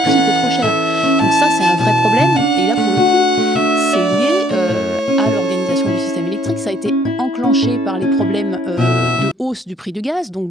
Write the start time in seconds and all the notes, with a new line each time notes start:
Already playing: F#5
0.05 A2 E3 C#4 E4 A4
0.43 C#4
0.62 A2 A4 E5
1.03 C#4
1.19 A2 E4 A5
1.60 A5
1.79 B2 A5
2.19 C#3
2.36 D3 D4 F#5
2.75 A3 F#5
2.96 D3 F#4
3.37 A3
3.55 D3 D4 E5
3.93 D5
4.12 D3
4.50 A3 C#5
4.69 A2 E4
5.08 C#4
5.25 A2 A4
5.68 C#4
5.86 A2 E4
6.46 A2
6.85 C#4
7.05 A2 E4
7.44 C#4
7.63 A2 A4
8.02 C#4
8.19 A2 E4
8.77 B2 E5
9.18 C#3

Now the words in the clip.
prix étaient trop chers. Donc ça, c'est un vrai problème. Et là, pour le coup, c'est lié euh, à l'organisation du système électrique. Ça a été enclenché par les problèmes euh, de hausse du prix du gaz, donc